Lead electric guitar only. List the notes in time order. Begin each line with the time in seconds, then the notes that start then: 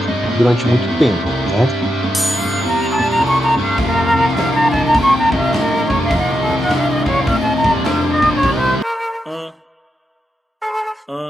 0.08 D#5
0.29 D#5
0.68 E5
3.78 F5
4.73 D#5
4.95 G5
5.33 D#5
6.09 D#5
7.05 F5
7.27 D#5
7.70 D5
7.85 C5
8.43 E5
8.79 C5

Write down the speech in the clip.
durante muito tempo, né?